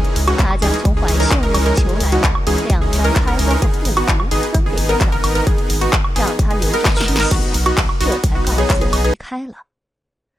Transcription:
Already playing: supersaw synth E3 G#3 C#4 D#4 G#4, synth pluck G#4
0.05 closed hi-hat
0.16 sub bass C#2, open hi-hat
0.27 supersaw synth E3 G#3 C#4 D#4 F#4, synth pluck F#4, closed hi-hat, high woodblock
0.39 sub bass C#2, kick, clap, closed hi-hat
0.51 high woodblock
0.62 sub bass C#2, supersaw synth E3 G#3 C#4 D#4 G#4, synth pluck G#4, open hi-hat
0.74 closed hi-hat
0.85 sub bass C#2, kick, closed hi-hat
0.97 supersaw synth E3 G#3 C#4 D#4 G#4, synth pluck G#4
1.08 sub bass C#2, open hi-hat
1.20 supersaw synth E3 G#3 C#4 D#4 A#4, synth pluck A#4, closed hi-hat
1.31 sub bass C#2, kick, clap, closed hi-hat
1.43 supersaw synth E3 G#3 C#4 D#4 A#4, synth pluck A#4, closed hi-hat
1.54 sub bass C#2, open hi-hat, high woodblock
1.66 supersaw synth E3 G#3 C#4 D#4 A#4, synth pluck A#4, closed hi-hat
1.77 sub bass C#2, supersaw synth E3 G#3 C#4 D#4 G#4, synth pluck G#4, kick, closed hi-hat
1.89 closed hi-hat
2.00 sub bass C#2, open hi-hat
2.12 supersaw synth E3 G#3 C#4 D#4 F#4, synth pluck F#4, closed hi-hat
2.24 sub bass C#2, kick, clap, closed hi-hat
2.35 high woodblock
2.47 sub bass C#2, supersaw synth E3 G#3 C#4 D#4 G#4, synth pluck G#4, open hi-hat
2.58 closed hi-hat
2.70 sub bass C#2, kick, closed hi-hat
2.81 supersaw synth E3 G#3 C#4 D#4 G#4, synth pluck G#4
2.93 sub bass C#2, open hi-hat
3.04 supersaw synth E3 G#3 C#4 D#4 A#4, synth pluck A#4, closed hi-hat
3.16 sub bass C#2, kick, clap, closed hi-hat
3.28 supersaw synth E3 G#3 C#4 D#4 A#4, synth pluck A#4, closed hi-hat
3.39 sub bass C#2, open hi-hat
3.51 supersaw synth E3 G#3 C#4 D#4 A#4, synth pluck A#4, closed hi-hat
3.62 sub bass G#1, supersaw synth B3 D#4 G#4, synth pluck G#4, kick, closed hi-hat
3.74 closed hi-hat
3.85 sub bass G#1, open hi-hat
3.97 supersaw synth B3 D#4 F#4, synth pluck F#4, closed hi-hat, high woodblock
4.08 sub bass G#1, kick, clap, closed hi-hat
4.20 high woodblock
4.31 sub bass G#1, supersaw synth B3 D#4 G#4, synth pluck G#4, open hi-hat
4.43 closed hi-hat
4.54 sub bass G#1, kick, closed hi-hat
4.66 supersaw synth B3 D#4 G#4, synth pluck G#4
4.78 sub bass G#1, open hi-hat
4.89 supersaw synth B3 D#4 A#4, synth pluck A#4, closed hi-hat
5.01 sub bass G#1, kick, clap, closed hi-hat
5.12 supersaw synth B3 D#4 A#4, synth pluck A#4, closed hi-hat
5.24 sub bass G#1, open hi-hat, high woodblock
5.35 supersaw synth B3 D#4 A#4, synth pluck A#4, closed hi-hat
5.47 sub bass G#1, supersaw synth B3 D#4 G#4, synth pluck G#4, kick, closed hi-hat
5.58 closed hi-hat
5.70 sub bass G#1, open hi-hat
5.81 supersaw synth B3 D#4 F#4, synth pluck F#4, closed hi-hat
5.93 sub bass G#1, kick, clap, closed hi-hat
6.04 high woodblock
6.16 sub bass G#1, supersaw synth B3 D#4 G#4, synth pluck G#4, open hi-hat
6.27 closed hi-hat
6.39 sub bass G#1, kick, closed hi-hat
6.51 supersaw synth B3 D#4 G#4, synth pluck G#4, closed hi-hat
6.62 sub bass G#1, open hi-hat
6.74 supersaw synth B3 D#4 A#4, synth pluck A#4, closed hi-hat
6.85 sub bass G#1, kick, snare, clap, closed hi-hat
6.97 supersaw synth B3 D#4 A#4, synth pluck A#4, snare, closed hi-hat
7.08 sub bass G#1, open hi-hat
7.16 supersaw synth A#4, snare, closed hi-hat
7.20 supersaw synth B3 D#4, synth pluck A#4
7.31 sub bass B1, supersaw synth B3 D#4 F#4, synth pluck F#4, kick, closed hi-hat, crash, ride
7.43 closed hi-hat
7.54 sub bass B1, open hi-hat
7.66 supersaw synth B3 D#4 F#4, synth pluck F#4, closed hi-hat, high woodblock
7.77 sub bass B1, kick, clap, closed hi-hat, ride
7.89 high woodblock
8.01 sub bass B1, supersaw synth B3 D#4 F#4, synth pluck F#4, open hi-hat
8.12 closed hi-hat
8.24 sub bass B1, kick, closed hi-hat, ride
8.35 supersaw synth B3 D#4 F#4, synth pluck F#4
8.47 sub bass B1, open hi-hat
8.58 supersaw synth B3 D#4 G#4, synth pluck G#4, marimba C#5, closed hi-hat
8.70 sub bass B1, marimba C#5, kick, clap, closed hi-hat, ride
8.81 supersaw synth B3 D#4 G#4, synth pluck G#4, closed hi-hat
8.93 sub bass B1, open hi-hat, high woodblock
9.04 supersaw synth B3 D#4 G#4, synth pluck G#4, marimba B4, closed hi-hat

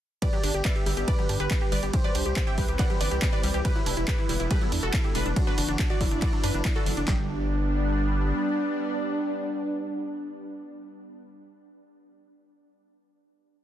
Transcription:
0.22 analog synth pad D3 G3 B3, synth arpeggio sound G3, synth pluck B4 D5, soft synth lead D5, kick, closed hi-hat, ride
0.33 synth arpeggio sound F#3, synth pluck G4, closed hi-hat
0.44 analog synth bass G1, synth arpeggio sound D4, synth pluck G4, open hi-hat
0.54 analog synth bass G1, synth pluck G4, closed hi-hat
0.65 synth arpeggio sound B3, synth pluck B4 D5, soft synth lead E5, kick, clap, closed hi-hat, ride
0.76 synth arpeggio sound G4, synth pluck G4, closed hi-hat
0.86 analog synth bass G1, synth arpeggio sound G3, synth pluck G4, open hi-hat
0.97 analog synth bass G1, synth pluck G4, closed hi-hat
1.08 synth arpeggio sound G3, synth pluck B4 D5, soft synth lead B4, kick, closed hi-hat, ride
1.18 synth arpeggio sound F#3, synth pluck G4, closed hi-hat
1.29 analog synth bass G2, synth arpeggio sound D4, synth pluck G4, open hi-hat
1.40 analog synth bass G1, synth pluck G4 B4, closed hi-hat
1.51 synth arpeggio sound B3, synth pluck G4, kick, clap, closed hi-hat, ride
1.61 synth pluck G4, synth arpeggio sound G4, closed hi-hat
1.72 analog synth bass G1, synth arpeggio sound G3, synth pluck B4 D5, open hi-hat
1.83 analog synth bass G1, synth pluck G4, closed hi-hat
1.93 analog synth pad E3 G3 C4, synth arpeggio sound G3, synth pluck G4, soft synth lead C5, kick, closed hi-hat, ride
2.04 synth arpeggio sound F#3, synth pluck B4 D5, closed hi-hat
2.15 analog synth bass C2, synth arpeggio sound D4, synth pluck G4, open hi-hat
2.26 analog synth bass C2, synth pluck G4, closed hi-hat
2.36 synth arpeggio sound B3, kick, clap, closed hi-hat, ride
2.47 synth arpeggio sound G4, synth pluck E5 G5, closed hi-hat
2.58 analog synth bass C2, synth arpeggio sound G3, synth pluck G4, soft synth lead B4, kick, open hi-hat
2.68 analog synth bass C2, synth pluck G4, closed hi-hat
2.79 synth arpeggio sound G3, synth pluck D5 F#5, kick, clap, closed hi-hat, ride
2.90 synth arpeggio sound F#3, synth pluck G4, closed hi-hat
3.01 analog synth bass G1, synth arpeggio sound D4, synth pluck B4 D5, open hi-hat
3.11 analog synth bass C2, synth pluck G4, closed hi-hat
3.22 synth arpeggio sound B3, synth pluck G4, kick, clap, closed hi-hat, ride
3.33 synth arpeggio sound G4, synth pluck B4 D5, closed hi-hat
3.43 analog synth bass C2, synth arpeggio sound G3, synth pluck G4, open hi-hat
3.54 analog synth bass C2, synth pluck G4, closed hi-hat
3.65 synth arpeggio sound G3, analog synth pad B3, synth pluck G4 B4, soft synth lead B4, kick, closed hi-hat, ride
3.76 synth arpeggio sound F#3, synth pluck E4, closed hi-hat
3.86 analog synth bass E1, synth arpeggio sound D4, synth pluck E4, open hi-hat
3.97 analog synth bass E1, synth pluck E4, closed hi-hat
4.08 synth arpeggio sound B3, synth pluck G4 B4, soft synth lead B4, kick, clap, closed hi-hat, ride
4.18 synth pluck E4, synth arpeggio sound G4, closed hi-hat
4.29 analog synth bass E1, synth arpeggio sound G3, synth pluck E4, open hi-hat
4.40 analog synth bass E1, synth pluck E4, closed hi-hat
4.51 synth arpeggio sound G3, synth pluck G4 B4, soft synth lead A4, kick, closed hi-hat, ride
4.61 synth arpeggio sound F#3, synth pluck E4, closed hi-hat
4.72 analog synth bass E2, synth arpeggio sound D4, synth pluck E4, open hi-hat
4.83 analog synth bass E1, synth pluck F#4 A4, closed hi-hat
4.93 synth arpeggio sound B3, synth pluck E4, kick, clap, closed hi-hat, ride
5.04 synth pluck E4, synth arpeggio sound G4, closed hi-hat
5.15 analog synth bass E1, synth arpeggio sound G3, synth pluck D4 B4, open hi-hat
5.26 analog synth bass E1, synth pluck D4, closed hi-hat
5.36 analog synth pad E3 F#3 D4, synth arpeggio sound F#3, synth pluck D4, soft synth lead F#4, kick, closed hi-hat, ride
5.47 synth arpeggio sound F#3, synth pluck D4 B4, closed hi-hat
5.58 analog synth bass F#1, synth arpeggio sound D4, synth pluck D4, open hi-hat
5.69 analog synth bass F#1, synth pluck D4, closed hi-hat
5.79 synth arpeggio sound B3, synth pluck D4, kick, clap, closed hi-hat, ride
5.90 synth arpeggio sound F#4, synth pluck F#4 D5, closed hi-hat
6.01 analog synth bass F#1, synth arpeggio sound F#3, synth pluck D4, soft synth lead E4, kick, open hi-hat
6.11 analog synth bass F#1, synth pluck D4, closed hi-hat
6.22 synth arpeggio sound F#3, synth pluck F#4 D5, kick, clap, closed hi-hat, ride
6.33 synth arpeggio sound F#3, synth pluck D4, closed hi-hat
6.43 analog synth bass F#2, synth arpeggio sound D4, synth pluck D4 B4, open hi-hat
6.54 analog synth bass F#1, synth pluck D4, closed hi-hat
6.65 synth arpeggio sound B3, synth pluck D4, kick, clap, closed hi-hat, ride
6.76 synth arpeggio sound F#4, synth pluck F#4 A4, closed hi-hat
6.86 analog synth bass F#1, synth arpeggio sound F#3, synth pluck D4, open hi-hat
6.97 analog synth bass F#1, synth pluck D4, closed hi-hat
7.08 analog synth bass G1, synth arpeggio sound G3, analog synth pad G3 B3 D4, soft synth lead D4, synth pluck G4, kick, snare, clap

